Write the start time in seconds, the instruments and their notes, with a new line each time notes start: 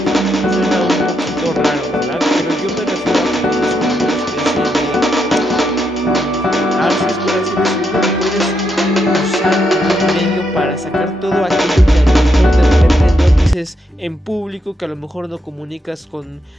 Already playing: ambient pad B3 F#4 A4 D5, synth texture D6, riser
0.06 grand piano A3 B3 D4 F#4, snare
0.15 snare, closed hi-hat
0.25 snare
0.33 ambient pad B3 F#4 A4 D5, snare, closed hi-hat
0.44 grand piano A3 B3 D4 F#4
0.52 closed hi-hat
0.63 snare
0.71 snare, closed hi-hat
0.81 grand piano A3 B3 D4 F#4, kick, snare
0.90 snare, closed hi-hat
1.00 grand piano A3 B3 D4 F#4, kick
1.08 closed hi-hat
1.19 snare
1.27 ambient pad B3 F#4 A4 D5, kick, closed hi-hat
1.37 snare, closed hi-hat
1.46 kick, closed hi-hat
1.56 grand piano A3 B3 D4 F#4, kick
1.64 snare, closed hi-hat
1.75 snare
1.83 ambient pad B3 F#4 A4 D5, closed hi-hat
1.94 grand piano A3 B3 D4 F#4, closed hi-hat
2.02 closed hi-hat
2.13 kick
2.20 snare, closed hi-hat
2.26 snare, closed hi-hat
2.31 snare, closed hi-hat
2.35 snare, closed hi-hat
2.39 kick, closed hi-hat
2.50 snare
2.58 closed hi-hat
2.69 kick, snare, closed hi-hat
2.77 ambient pad B3 F#4 A4 D5, kick, closed hi-hat
2.87 snare
2.96 closed hi-hat
3.06 grand piano A3 B3 D4 F#4, snare
3.15 snare, closed hi-hat
3.25 snare
3.33 ambient pad B3 F#4 A4 D5, snare, closed hi-hat
3.44 grand piano A3 B3 D4 F#4
3.52 closed hi-hat
3.62 snare
3.71 kick, closed hi-hat
3.81 grand piano A3 B3 D4 F#4, snare
3.89 snare, closed hi-hat
4.00 grand piano A3 B3 D4 F#4, kick, closed hi-hat
4.09 snare, closed hi-hat
4.19 snare, closed hi-hat
4.27 ambient pad B3 F#4 A4 D5, kick, closed hi-hat
4.38 snare
4.46 snare, closed hi-hat
4.56 grand piano A3 B3 D4 F#4, kick
4.65 snare, closed hi-hat
4.75 snare, closed hi-hat
4.84 ambient pad B3 F#4 A4 D5, kick, closed hi-hat
4.94 grand piano A3 B3 D4 F#4, closed hi-hat
5.02 snare, closed hi-hat
5.13 snare, closed hi-hat
5.17 snare, closed hi-hat
5.21 closed hi-hat
5.31 grand piano A3 B3 D4 F#4, snare, closed hi-hat
5.40 kick, snare, closed hi-hat
5.45 snare, closed hi-hat
5.50 grand piano A3 B3 D4 F#4, snare, closed hi-hat
5.54 snare, closed hi-hat
5.59 snare, closed hi-hat
5.69 kick, snare
5.77 ambient pad G3 E4 F#4 D5, snare, closed hi-hat
5.96 closed hi-hat
6.07 grand piano G3 D4 E4 F#4
6.14 snare, closed hi-hat
6.33 ambient pad G3 E4 F#4 D5, closed hi-hat
6.44 grand piano G3 D4 E4 F#4
6.53 snare, closed hi-hat
6.71 closed hi-hat
6.80 grand piano G3 D4 E4 F#4, snare
6.90 snare, closed hi-hat
7.00 grand piano G3 D4 E4 F#4
7.09 closed hi-hat
7.19 snare
7.27 ambient pad G3 E4 F#4 D5, snare, closed hi-hat
7.37 closed hi-hat
7.46 closed hi-hat
7.57 grand piano G3 D4 E4 F#4
7.65 snare, closed hi-hat
7.84 ambient pad G3 E4 F#4 D5, closed hi-hat
7.94 grand piano G3 D4 E4 F#4, closed hi-hat
8.03 snare, closed hi-hat
8.21 snare, closed hi-hat
8.27 closed hi-hat
8.32 closed hi-hat
8.36 closed hi-hat
8.40 snare, closed hi-hat
8.59 closed hi-hat
8.69 snare, closed hi-hat
8.77 ambient pad G3 E4 F#4 D5, snare, closed hi-hat
8.96 snare, closed hi-hat
9.06 grand piano G3 D4 E4 F#4
9.15 snare, closed hi-hat
9.33 ambient pad G3 E4 F#4 D5, snare, closed hi-hat
9.44 grand piano G3 D4 E4 F#4
9.52 snare, closed hi-hat
9.71 snare, closed hi-hat
9.82 grand piano G3 D4 E4 F#4, snare
9.90 snare, closed hi-hat
10.00 grand piano G3 D4 E4 F#4, closed hi-hat
10.08 snare, closed hi-hat
10.19 closed hi-hat
10.56 grand piano G3 D4 E4 F#4
10.94 grand piano G3 D4 E4 F#4
11.31 grand piano G3 D4 E4 F#4
11.50 grand piano G3 D4 E4 F#4, snare
11.59 snare
11.69 snare
11.78 sub bass B1, kick, closed hi-hat
11.88 snare
11.96 closed hi-hat
12.07 grand piano A3 B3 D4 F#4, snare
12.15 snare, closed hi-hat
12.25 snare
12.34 sub bass B1, snare, closed hi-hat
12.44 grand piano A3 B3 D4 F#4
12.53 sub bass B1, closed hi-hat
12.63 snare
12.71 sub bass D2, snare, closed hi-hat
12.81 grand piano A3 B3 D4 F#4, kick
12.90 snare, closed hi-hat
13.00 grand piano A3 B3 D4 F#4, kick
13.09 closed hi-hat
13.19 snare
13.27 kick, closed hi-hat
13.38 snare
13.46 kick, closed hi-hat